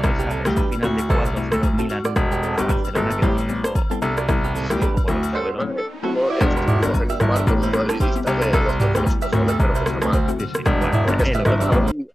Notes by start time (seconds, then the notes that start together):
0.04 C2 G3 B3 D4 E4, kick, cross-stick, high agogo, shaker
0.19 B3 G4, shaker
0.31 C4 A4, shaker
0.45 D2 G3 B3 D4 E4 G4, cross-stick, high agogo, shaker
0.57 D4 B4, kick, low woodblock, shaker
0.72 high agogo, shaker
0.83 D2 A3 C4 E4 F#4, cross-stick, shaker
0.98 high agogo, shaker
1.10 C2 F#4 A4 C5, kick, shaker
1.25 high agogo, shaker
1.36 A3 C4 E4 F#4, shaker
1.52 D2 A4, cross-stick, shaker
1.63 kick, high agogo, low woodblock, shaker
1.79 A3 C4 E4 F#4 A4, shaker
1.89 F#4, high agogo, shaker
2.05 F#4 D5, cross-stick, shaker
2.16 E1 G3 B3 D4 F#4, kick, cross-stick, high agogo, shaker
2.32 B3 G4, shaker
2.43 C4 A4, shaker
2.58 G1 G3 B3 D4 F#4 G4, cross-stick, high agogo, shaker
2.69 D4 B4, kick, low woodblock, shaker
2.85 high agogo, shaker
2.95 G1 G3 B3 D4 F#4 A4, cross-stick, shaker
3.11 high agogo, shaker
3.22 A1 G3 B3 C4 E4 G4 C5, kick, shaker
3.38 high agogo, shaker
3.49 G3 B3 C4 E4, shaker
3.64 C5, cross-stick, shaker
3.75 kick, high agogo, low woodblock, shaker
3.91 G3 B3 C4 E4 A4, shaker
4.02 C2 G3 B3 D4 E4 A4, high agogo, shaker
4.17 F#4 D5, cross-stick, shaker
4.29 C2 G3 B3 D4 E4, kick, cross-stick, riser, high agogo, shaker
4.44 B3 G4, shaker
4.55 C4 A4, shaker
4.70 D2 G3 B3 D4 E4 G4, cross-stick, high agogo, shaker
4.82 D4 B4, kick, low woodblock, shaker
4.97 kick, high agogo, shaker
5.08 D2 F#3 A3 C4 E4 F#4, cross-stick, shaker
5.23 high agogo, shaker
5.35 F#4 A4 C5
5.61 F#3 A3 C4 E4
5.78 A4
6.03 F#3 A3 C4 E4 F#4 A4
6.30 E4 F#4 D5
6.41 E1 G3 B3 D4 F#4, kick, cross-stick, high agogo, shaker
6.57 D4 B4, shaker
6.68 E4 F#4 D5, mid tom, shaker
6.83 G1 G3 B3 D4 F#4, cross-stick, high agogo, shaker
6.94 kick, low woodblock, shaker
7.09 G4 E5, high agogo, shaker
7.20 G1 G3 B3 D4 E4 F#4, cross-stick, mid tom, shaker
7.36 D4 G4 E5, high agogo, shaker
7.47 A1 B3 C4 E4 G4, kick, shaker
7.62 E4 C5, high agogo, shaker
7.73 B3 C4 E4 G4, cross-stick, shaker
7.89 C4 A4, cross-stick, shaker
8.00 E4 G4 C5, kick, high agogo, shaker
8.15 B3 C4 E4 G4, shaker
8.27 C2 C3 D3 B3 D4 E4 G4, high agogo, shaker
8.42 cross-stick, shaker
8.53 C2 B3 D4 E4 G4 A4, kick, cross-stick, high agogo, shaker
8.69 E4 C5, shaker
8.80 F#4 G4 D5, mid tom, shaker
8.95 D2 B3 D4 E4 G4, cross-stick, high agogo, shaker
9.07 kick, low woodblock, shaker
9.22 G4 E5, high agogo, shaker
9.32 D2 A3 C4 E4 F#4, cross-stick, mid tom, shaker
9.48 G4 A4 E5, high agogo, shaker
9.60 C2, kick, shaker
9.75 E4 C5, high agogo, shaker
9.86 A3 C4 E4 F#4, cross-stick, shaker
10.01 D2 C4 A4, cross-stick, shaker
10.13 F#4 C5, kick, high agogo, shaker
10.28 A3 C4 E4 F#4, shaker
10.39 high agogo, shaker
10.54 cross-stick, shaker
10.66 E1 G3 B3 D4 F#4, kick, cross-stick, high agogo, shaker
10.81 D4 B4, shaker
10.92 E4 F#4 D5, mid tom, shaker
11.07 G1 G3 B3 D4 F#4, cross-stick, high agogo, shaker
11.19 kick, low woodblock, shaker
11.34 G4 E5, high agogo, shaker
11.45 G1 G3 B3 D4 E4 F#4, cross-stick, mid tom, shaker
11.60 D4 G4 E5, high agogo, shaker
11.72 A1 G3 B3 C4 E4, kick, shaker
11.88 E4 C5, high agogo, shaker